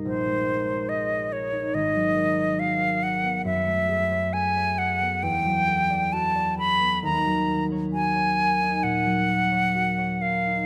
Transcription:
X:1
M:4/4
L:1/16
Q:1/4=67
K:D#m
V:1 name="Flute"
^B4 d2 c2 d4 e2 f2 | =e4 g2 f2 =g4 =a2 b2 | a2 z2 g4 f6 e2 |]
V:2 name="Harp"
[A,,,_E_B=c] G, A ^c G c A D G,,, F, A c F c2 =B, | F,, =A, G c =A c G B, =E,, F, A =d F d A B, | D,, F, A c F c A D A,, F,2 c F c A D |]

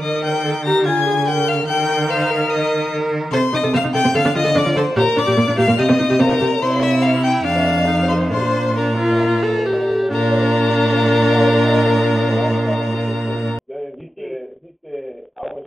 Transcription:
X:1
M:4/4
L:1/16
Q:1/4=145
K:Bb
V:1 name="Violin"
e'2 g'4 b'2 _a'4 g'2 f'2 | g'4 f'4 e'4 z4 | c'2 e'2 f'2 g'2 f'2 e'2 d'2 c'2 | b2 d'4 f'2 e'4 b4 |
c'2 =e'2 f'2 g'2 f'6 c'2 | c'4 b8- b2 z2 | b16- | b16 |]
V:2 name="Violin"
e2 g4 b2 _a4 g2 f2 | g4 f4 e4 z4 | c2 e2 f2 g2 f2 e2 d2 c2 | B2 d4 f2 e4 B4 |
c2 =e2 f2 g2 f6 c2 | c4 B8- B2 z2 | B16- | B16 |]
V:3 name="Viola"
B4 A2 G2 F2 _A2 B4 | B4 c2 B6 B4 | A z E A C E A C A D F A D F A z | G z D G B, D G B, G C E G C E G z |
=E8 D4 _E4 | D4 D2 F4 A2 G4 | D16- | D16 |]
V:4 name="Cello" clef=bass
E,8 D,8 | E,16 | C, z C, C, C, C, C, C, D, D, D, D, D, D, D, z | B,, z B,, B,, B,, B,, B,, B,, C, C, C, C, C, C, C, z |
C,8 F,,8 | B,,12- B,,2 z2 | B,,16- | B,,16 |]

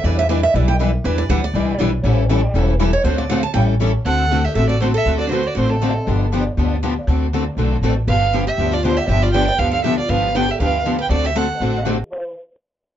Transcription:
X:1
M:4/4
L:1/16
Q:"Swing" 1/4=238
K:Dmix
V:1 name="Violin"
z16 | z16 | z16 | z16 |
f6 e2 e2 d2 c2 e2- | e2 d3/2 B/2 c2 d2 c2 A6- | A2 z12 z2 | z16 |
=f6 e4 d2 c2 e2 | e2 d2 g2 g2 =f2 f2 e2 d2 | =f4 g2 e2 f4 z2 g2 | d2 e2 f6 z6 |]
V:2 name="Steel-string acoustic guitar"
d2 e2 d2 e2 d2 g2 z4 | B2 d2 f2 d6 z4 | z12 z2 ^c2 | c2 d2 f2 a2 g2 z6 |
A6 G2 A2 F2 F2 A2- | A2 F3/2 D/2 F2 F2 F2 C6 | z16 | z16 |
B6 G4 =F2 F2 G2 | G2 =F2 B2 B2 B2 A2 G2 F2 | B4 B2 G2 B4 z2 B2 | F2 G2 A6 z6 |]
V:3 name="Steel-string acoustic guitar"
[E,G,DEB]2 z2 [E,G,DEB]2 z2 [E,G,DEB]2 z2 [E,G,DEB]2 z2 | [E,G,DEB]2 z2 [E,G,DEB]2 z2 [E,G,DEB]2 z2 [E,G,DEB]2 z2 | [E,G,^CEA]2 z2 [E,G,CEA]2 z2 [E,G,CEA]2 z2 [E,G,CEA]2 z2 | [D,A,CFA]2 z2 [D,A,CFA]2 z2 [E,G,^CEA]2 z2 [E,G,CEA]2 z2 |
[D,A,CFA]2 z2 [D,A,CFA]2 z2 [D,A,CFA]2 z2 [D,A,CFA]2 z2 | [D,A,CFA]2 z2 [D,A,CFA]2 z2 [D,A,CFA]2 z2 [D,A,CFA]2 z2 | [D,=F,B,DG]2 z2 [D,F,B,DG]2 z2 [D,F,B,DG]2 z2 [D,F,B,DG]2 z2 | [D,A,CFA]2 z2 [D,A,CFA]2 z2 [D,A,CFA]2 z2 [D,A,CFA]2 z2 |
[D,=F,B,DG]2 z2 [D,F,B,DG]2 z2 [D,F,B,DG]2 z2 [D,F,B,DG]2 z2 | [D,=F,B,DG]2 z2 [D,F,B,DG]2 z2 [D,F,B,DG]2 z2 [D,F,B,DG]2 z2 | [D,=F,B,DG]2 z2 [D,F,B,DG]2 z2 [D,F,B,DG]2 z2 [D,F,B,DG]2 z2 | [D,A,CFA]2 z2 [D,A,CFA]2 z2 [D,A,CFA]2 z2 [D,A,CFA]2 z2 |]
V:4 name="Steel-string acoustic guitar"
[E,G,DEB]2 z2 [E,G,DEB]2 z2 [E,G,DEB]2 z2 [E,G,DEB]2 z2 | [E,G,DEB]2 z2 [E,G,DEB]2 z2 [E,G,DEB]2 z2 [E,G,DEB]2 z2 | [E,G,^CEA]2 z2 [E,G,CEA]2 z2 [E,G,CEA]2 z2 [E,G,CEA]2 z2 | [D,A,CFA]2 z2 [D,A,CFA]2 z2 [E,G,^CEA]2 z2 [E,G,CEA]2 z2 |
[D,A,CFA]2 z2 [D,A,CFA]2 z2 [D,A,CFA]2 z2 [D,A,CFA]2 z2 | [D,A,CFA]2 z2 [D,A,CFA]2 z2 [D,A,CFA]2 z2 [D,A,CFA]2 z2 | [D,=F,B,DG]2 z2 [D,F,B,DG]2 z2 [D,F,B,DG]2 z2 [D,F,B,DG]2 z2 | [D,A,CFA]2 z2 [D,A,CFA]2 z2 [D,A,CFA]2 z2 [D,A,CFA]2 z2 |
[D,=F,B,DG]2 z2 [D,F,B,DG]2 z2 [D,F,B,DG]2 z2 [D,F,B,DG]2 z2 | [D,=F,B,DG]2 z2 [D,F,B,DG]2 z2 [D,F,B,DG]2 z2 [D,F,B,DG]2 z2 | [D,=F,B,DG]2 z2 [D,F,B,DG]2 z2 [D,F,B,DG]2 z2 [D,F,B,DG]2 z2 | [D,A,CFA]2 z2 [D,A,CFA]2 z2 [D,A,CFA]2 z2 [D,A,CFA]2 z2 |]
V:5 name="Upright bass" clef=bass
E,,8 B,,,8 | E,,4 D,,4 C,,4 B,,,4 | A,,,8 E,,,8 | D,,8 A,,,8 |
D,,8 A,,,8 | D,,8 A,,,8 | G,,,8 D,,8 | D,,8 B,,,4 A,,,4 |
G,,,8 D,,8 | G,,,8 D,,8 | G,,,8 D,,8 | D,,8 A,,,8 |]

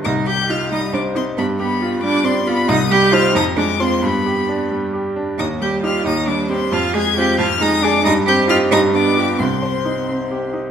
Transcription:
X:1
M:6/8
L:1/8
Q:3/8=90
K:Cm
V:1 name="Violin"
e' g' f' e' d' c' | =b b2 d' c' b | e' g' f' e' d' c' | =b3 z3 |
e' g' f' e' d' c' | f' a' g' f' e' d' | e' g' f' e' d'2 | c'4- c' z |]
V:2 name="Cello"
E G F E D C | =B, B,2 D C B, | E G F E D C | =B,3 z3 |
E G F E D C | F A G F E D | E G F E D2 | C4- C z |]
V:3 name="Grand piano"
C,, G E G, c E | G,, G F G, d F | C,, G, [Ec] F,, A, [Fc] | G,, G D G, G D |
E,, G, [EG] E,, G, [CG] | F,, A, [CF] F,, A, [DA] | G,, C [EG] G,, =B, [FG] | C,, c E C G E |]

